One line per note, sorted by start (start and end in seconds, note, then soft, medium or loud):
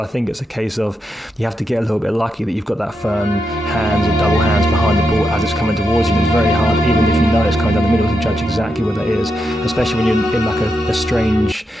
0.00 1.92 G#6 soft
2.91 5.76 D#2 soft
2.91 5.76 F4 soft
2.91 8.36 C#5 soft
3.20 7.10 F#6 soft
3.49 8.36 D7 soft
4.34 8.24 A#6 soft
5.80 8.45 D#2 soft
5.80 8.45 F4 soft
6.65 8.70 F6 soft
8.68 11.52 D#2 soft
8.68 11.52 F#4 soft
8.68 11.24 D#6 soft
9.27 11.25 F6 soft
9.86 11.25 F#6 soft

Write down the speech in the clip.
I think it's a case of you have to get a little bit lucky that you've got that firm hands or double hands behind the ball as it's coming towards you. And it's very hard, even if you know it's coming down the middle, to judge exactly where that is. Especially when you're in like a, a strange,